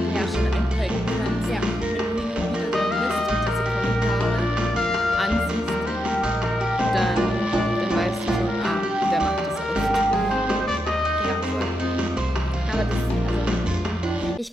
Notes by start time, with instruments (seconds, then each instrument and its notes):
Already playing: upright bass F2, steel-string acoustic guitar C4 F4, cuban tres A4
0.00 steel-string acoustic guitar F3 A3
0.16 steel-string acoustic guitar F3 A3 C4 F4, high bongo, high conga, high timbale, low timbale, short guiro
0.34 upright bass C2, cuban tres F4, high bongo, high conga, high timbale, short guiro
0.53 muted steel-string acoustic guitar stroke, high bongo, high conga, low conga, high timbale, long guiro
0.71 cuban tres A4, high conga, low conga
0.88 upright bass A#1, steel-string acoustic guitar F3 A3 C4 F4, high bongo, low bongo, high conga, high timbale, low timbale, short guiro
1.06 steel-string acoustic guitar F3 A3 C4 F4, cuban tres A#4, high bongo, high conga, high timbale, short guiro
1.25 steel-string acoustic guitar F3 A#3 D4 F4, cuban tres D4, high bongo, high conga, long guiro
1.44 steel-string acoustic guitar A#3 D4 F4, high bongo, high conga, high timbale
1.62 steel-string acoustic guitar F3 A#3 D4 F4, cuban tres F4, high bongo, high conga, high timbale, low timbale, short guiro
1.81 upright bass F2, cuban tres A#4, high bongo, high conga, short guiro
1.99 muted steel-string acoustic guitar stroke, high bongo, high conga, high timbale, long guiro
2.18 upright bass F2, cuban tres D5, high conga
2.36 upright bass D#2, steel-string acoustic guitar F3 A#3 D4 F4, high bongo, low bongo, high conga, high timbale, low timbale, short guiro
2.54 steel-string acoustic guitar A#3 D4 F4, cuban tres A#4, high bongo, high timbale, short guiro
2.73 steel-string acoustic guitar D#3 G3 A#3 D#4 G4, trumpet D#5, high bongo, high conga, high timbale, long guiro
2.91 steel-string acoustic guitar G3 A#3 D#4 G4, cuban tres G4, trumpet F5, high bongo, high conga
3.09 steel-string acoustic guitar G3 A#3 D#4 G4, trumpet D#5, high bongo, high conga, high timbale, low timbale, short guiro
3.28 upright bass A#1, cuban tres D#4, high bongo, high conga, high timbale, short guiro
3.46 trumpet A#4, muted steel-string acoustic guitar stroke, high bongo, high conga, low conga, high timbale, long guiro
3.66 cuban tres G4, high conga
3.83 upright bass A#1, steel-string acoustic guitar G3 A#3 D#4 G4, high bongo, low bongo, high conga, high timbale, low timbale, short guiro
4.01 steel-string acoustic guitar G3 A#3 D#4 G4, cuban tres A#4, high bongo, high conga, high timbale, short guiro
4.19 steel-string acoustic guitar F3 A#3 D4 F4, cuban tres D4, trumpet A#4, high bongo, high conga, long guiro
4.38 steel-string acoustic guitar A#3 D4 F4, trumpet D5, high bongo, high conga, high timbale
4.57 steel-string acoustic guitar F3 A#3 D4 F4, cuban tres F4, high bongo, high conga, high timbale, low timbale, short guiro
4.75 upright bass F2, cuban tres A#4, trumpet F5, high bongo, high conga, short guiro
4.93 muted steel-string acoustic guitar stroke, high bongo, high conga, high timbale, long guiro
5.13 upright bass F2, cuban tres D5, high conga
5.30 upright bass D#2, steel-string acoustic guitar F3 A#3 D4 F4, high bongo, low bongo, high conga, high timbale, low timbale, short guiro
5.49 steel-string acoustic guitar A#3 D4 F4, cuban tres A#4, high bongo, high timbale, short guiro
5.67 steel-string acoustic guitar D#3 G3 A#3 D#4 G4, trumpet A#4, high bongo, high conga, high timbale, long guiro
5.86 steel-string acoustic guitar G3 A#3 D#4 G4, cuban tres G4, trumpet C5, high bongo, high conga
6.05 steel-string acoustic guitar G3 A#3 D#4 G4, trumpet A#4, high bongo, high conga, high timbale, low timbale, short guiro
6.22 upright bass A#1, cuban tres D#4, high bongo, high conga, high timbale, short guiro
6.42 trumpet A#4, muted steel-string acoustic guitar stroke, high bongo, high conga, low conga, high timbale, long guiro
6.61 cuban tres G4, high conga
6.78 upright bass A#1, steel-string acoustic guitar G3 A#3 D#4 G4, trumpet C5, high bongo, low bongo, high conga, high timbale, low timbale, short guiro
6.97 steel-string acoustic guitar G3 A#3 D#4 G4, cuban tres A#4, high bongo, high conga, high timbale, short guiro
7.16 upright bass A#1, steel-string acoustic guitar A#3 D4 F4, cuban tres D4 F4 A#4, trumpet D5, low bongo, high conga, high timbale, long guiro
7.53 upright bass A#1, steel-string acoustic guitar A#3 D4 F4, cuban tres D4 F4 A#4, low bongo, high conga, high timbale, long guiro
7.90 upright bass A#1, steel-string acoustic guitar A#3 D4 F4, cuban tres D4 F4 A#4, low bongo, high conga, high timbale, long guiro
8.27 upright bass A#1, steel-string acoustic guitar A#3 D4 F4, cuban tres D4 F4 A#4, low bongo, high conga, high timbale, long guiro
8.46 trumpet A#4
8.64 steel-string acoustic guitar D#3 G3 D4 G4, trumpet G4, high bongo, high conga, high timbale, long guiro
8.83 steel-string acoustic guitar G3 D4 G4, cuban tres G4, high bongo, high conga
9.02 steel-string acoustic guitar D#3 G3 D4 G4, high bongo, high conga, high timbale, low timbale, short guiro
9.20 upright bass D#2, trumpet G4, cuban tres D5, high bongo, high conga, high timbale, short guiro
9.38 muted steel-string acoustic guitar stroke, high bongo, high conga, low conga, high timbale, long guiro
9.56 trumpet A#4, cuban tres A#4, high conga
9.75 upright bass G#1, steel-string acoustic guitar D#3 G3 D4 G4, cuban tres G4, high bongo, low bongo, high conga, high timbale, low timbale, short guiro
9.93 steel-string acoustic guitar G3 D4 G4, trumpet A#4, high bongo, high conga, high timbale, short guiro
10.11 steel-string acoustic guitar D#3 G3 C4 D#4 G#4, cuban tres C4, trumpet G#4, high bongo, high conga, long guiro
10.30 steel-string acoustic guitar G3 C4 D#4 G#4, trumpet C5, high bongo, high conga, high timbale
10.47 steel-string acoustic guitar C4 D#4, cuban tres D#4, trumpet C5, high bongo, high conga, high timbale, low timbale, short guiro
10.52 steel-string acoustic guitar G#4
10.67 upright bass D#2, trumpet D5, high bongo, high conga, short guiro
10.86 trumpet D#5, muted steel-string acoustic guitar stroke, high bongo, high conga, high timbale, long guiro
11.05 cuban tres D#4, high conga
11.23 upright bass F2, steel-string acoustic guitar G3 C4 D#4 G#4, high bongo, low bongo, high conga, high timbale, low timbale, short guiro
11.42 steel-string acoustic guitar G3 C4 D#4 G#4, cuban tres C5, high bongo, high timbale, short guiro
11.61 steel-string acoustic guitar C3 D#3 G#3 C4 F4, high bongo, high conga, high timbale, long guiro
11.79 steel-string acoustic guitar D#3 G#3 C4 F4, cuban tres D#4, high bongo, high conga
11.98 steel-string acoustic guitar D#3 G#3 C4 F4, high bongo, high conga, high timbale, low timbale, short guiro
12.16 upright bass C2, cuban tres C5, high bongo, high conga, high timbale, short guiro
12.35 muted steel-string acoustic guitar stroke, high bongo, high conga, low conga, high timbale, long guiro
12.54 cuban tres F4, high conga, low conga
12.72 upright bass A#1, steel-string acoustic guitar D#3 G#3 C4 F4, cuban tres D#4, high bongo, low bongo, high conga, high timbale, low timbale, short guiro
12.91 steel-string acoustic guitar D#3 G#3 C4 F4, high bongo, high conga, high timbale, short guiro
13.09 steel-string acoustic guitar F3 G#3 D4 F4, cuban tres A#3, high bongo, high conga, long guiro
13.28 steel-string acoustic guitar G#3 D4 F4, high bongo, high conga, high timbale
13.47 steel-string acoustic guitar F3 G#3 D4 F4, cuban tres D4, high bongo, high conga, high timbale, low timbale, short guiro
13.66 upright bass F2, cuban tres F4, high bongo, high conga, short guiro
13.85 muted steel-string acoustic guitar stroke, high bongo, high conga, high timbale, long guiro
14.03 cuban tres D4, high conga, high timbale
14.21 upright bass D#2, steel-string acoustic guitar F3 G#3 D4 F4, high bongo, low bongo, high conga, high timbale, short guiro